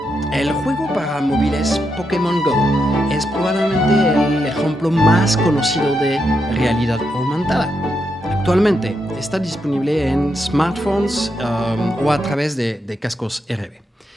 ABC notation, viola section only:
X:1
M:3/4
L:1/8
Q:1/4=147
K:D
V:1 name="Viola section"
z2 [F,D]2 [F,D]2 | z2 [G,D]2 [G,D]2 | z2 [E,E]2 [E,E]2 | z2 [A,D]2 [A,D]2 |
z2 [A,C]2 [A,C]2 | z2 [A,D]2 [A,D]2 | z2 [A,D]2 [E,D]2 | z2 [E,C]2 [E,C]2 |
[FA] [FA] [FA] [FA] [FA] [FA] | [Gc] [Gc] [Gc] [Gc] [Gc] [Gc] |]